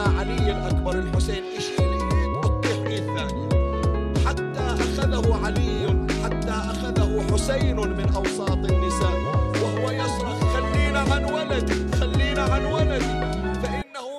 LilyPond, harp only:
\new Staff \with { instrumentName = "Harp" } { \time 4/4 \key cis \minor \tempo 4 = 139 gis'8 e'8 dis'4 fis'4. gis'8 | cis''8 b'8 cis''4 gis'8 a'8 b'4 | cis''8 a'8 gis'4 fis'8 gis'8 fis'8 fis'8 | gis'8 fis'8 gis'4 dis'8 e'8 fis'4 |
gis'8 e'8 dis'4 fis'4. gis'8 | cis''8 b'8 cis''4 gis'8 a'8 b'4 | cis''8 a'8 gis'4 fis'8 gis'8 fis'8 fis'8 | gis'8 fis'8 gis'4 dis'8 e'8 fis'4 | }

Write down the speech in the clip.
علي الأكبر الحسين يشيل إيد تطيح إيد ثانية. حتى أخذه علي حتى أخذه حسين من أوساط النساء. وهو يصرخ خلينا عن ولدي خلينا عن ولدي فإنه